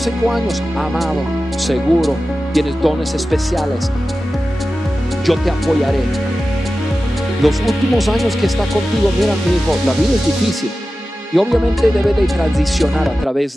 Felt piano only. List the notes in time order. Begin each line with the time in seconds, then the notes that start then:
0.12 B3
0.25 C#4
0.50 C#4
0.63 E4
0.75 C#4
0.88 B3
1.00 C#4
1.13 F#4
1.26 E4
1.52 C#4
1.64 B3
1.77 C#4
1.90 B3
2.03 C#4
2.16 B3
2.29 C#4
2.55 C#4
2.68 E4
2.81 C#4
2.93 B3
3.06 C#4
3.19 F#4
3.31 D#4
3.57 C#4
3.69 B3
3.82 C#4
3.95 B3
4.08 C#4
4.21 B3
4.33 C#4
4.59 C#4
4.72 D#4
4.85 C#4
4.98 B3
5.11 C#4
5.24 F#4
5.36 D#4
5.62 C#4
5.76 B3
5.88 C#4
6.01 B3
6.14 C#4
6.26 B3
6.39 C#4
6.65 C#4
6.78 D#4
6.90 C#4
7.03 B3
7.16 C#4
7.29 F#4
7.42 D#4
7.68 C#4
7.80 B3
7.93 C#4
8.06 B3
8.19 C#4
8.32 B3
8.44 C#4
8.70 C#4
8.83 D#4
8.96 C#4
9.08 B3
9.21 C#4
9.34 F#4
9.47 D#4
9.72 C#4
9.86 B3
9.98 C#4
10.11 B3
10.24 C#4
10.36 B3
11.52 E4
11.78 C#4
11.90 B3
12.03 C#4
12.16 B3
12.29 C#4
12.42 B3
12.55 C#4
12.81 C#4
12.93 E4
13.06 C#4
13.19 B3